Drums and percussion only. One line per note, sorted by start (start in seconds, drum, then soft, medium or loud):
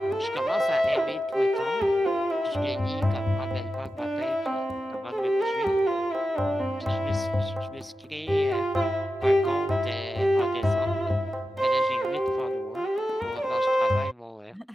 0.12 tabla te medium
0.37 tabla te medium
0.60 tabla na medium
0.84 tabla ke medium
1.08 tabla tin medium
1.32 tabla na medium
1.58 tabla na medium
1.82 tabla ke medium
2.06 tabla tin medium
2.30 tabla na medium
2.55 tabla na medium
2.55 tabla ge medium
2.79 tabla ge medium
3.02 tabla na medium
3.02 tabla ge medium
3.27 tabla ge medium
3.51 tabla tin medium
3.51 tabla ge medium
3.74 tabla na medium
3.85 tabla ke medium
3.98 tabla te medium
4.23 tabla te medium
4.46 tabla na medium
4.70 tabla ke medium
4.94 tabla tin medium
5.18 tabla na medium
5.42 tabla te medium
5.55 tabla te medium
5.67 tabla ke medium
5.79 tabla te medium
5.91 tabla tin medium
6.15 tabla na medium
6.38 tabla na medium
6.38 tabla ge medium
6.63 tabla ge medium
6.86 tabla na loud
6.86 tabla ge medium
7.09 tabla ge medium
7.34 tabla tin medium
7.34 tabla ge medium
7.56 tabla na medium
7.81 tabla te medium
8.04 tabla te medium
8.28 tabla tin medium
8.28 tabla ge medium
8.52 tabla te medium
8.75 tabla na medium
8.75 tabla ge medium
9.22 tabla tin medium
9.22 tabla ge medium
9.45 tabla te medium
9.69 tabla na medium
9.69 tabla ge medium
10.16 tabla tin medium
10.16 tabla ge medium
10.39 tabla te medium
10.63 tabla na loud
10.63 tabla ge medium
10.86 tabla ge medium
11.10 tabla tin medium
11.10 tabla ge medium
11.33 tabla na medium
11.57 tabla te medium
11.81 tabla te medium
12.05 tabla te medium
12.17 tabla te medium
12.28 tabla ke medium
12.39 tabla te medium
12.51 tabla tin medium
12.75 tabla na medium
12.98 tabla te medium
13.09 tabla te medium
13.22 tabla ke medium
13.33 tabla te medium
13.44 tabla tin medium
13.67 tabla na medium
13.90 tabla na medium
13.90 tabla ge medium